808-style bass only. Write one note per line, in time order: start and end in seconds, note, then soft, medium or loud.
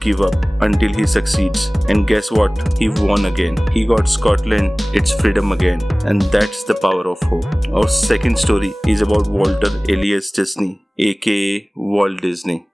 0.02 0.19 B1 loud
0.17 0.32 F#1 loud
0.33 0.72 G#1 loud
0.73 0.95 G#1 loud
0.93 1.03 D#3 loud
1.04 1.33 G#1 loud
1.34 1.73 G#1 loud
1.75 1.94 G#1 loud
1.95 2.14 G#1 loud
2.35 2.57 G#1 loud
2.56 2.65 D#2 loud
2.66 2.88 G#1 loud
2.86 2.96 D#3 loud
2.96 3.38 G#1 loud
3.37 3.48 D#2 loud
3.47 3.56 G#1 loud
3.57 3.96 G#1 loud
3.98 4.19 G#1 loud
4.18 4.27 F#1 loud
4.28 4.50 G#1 loud
4.48 4.58 B1 loud
4.58 4.97 G#1 loud
4.99 5.18 G#1 loud
5.19 5.58 G#1 loud
5.60 5.89 G#1 loud
5.90 6.19 G#2 loud
6.20 6.41 F#1 loud
7.22 7.44 G#1 loud
7.42 7.52 D#3 loud
7.52 7.81 G#1 loud
7.83 8.22 G#1 loud
8.23 8.43 G#1 loud
8.43 8.63 G#1 loud
8.84 9.06 G#1 loud
9.04 9.14 D#2 loud
9.14 9.36 G#1 loud
9.35 9.44 D#3 loud
9.45 9.87 G#1 loud
9.85 9.97 D#2 loud
9.95 10.03 G#1 loud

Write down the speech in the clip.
give up until he succeeds. And guess what? He won again. He got Scotland its freedom again. And that's the power of hope. Our second story is about Walter Elias Disney, aka Walt Disney.